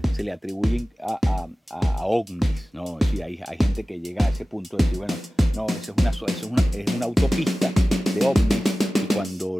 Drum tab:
HH |-x-x-x-x-x-x-x-x|-x-x-x-x-x-x-x-x|-xox-xox-xox-xox|-xox-xox-xox-xox|
SH |----------------|----------------|xxxxxxxxxxxxxxxx|xxxxxxxxxxxxxxxx|
SD |o---o---o---o---|o---o---o---o---|o-o-o-o-o-o-o-o-|oooooooooooooo--|
BD |o---o---o---o---|o---o---o---o---|o---o---o---o---|o---o---o-------|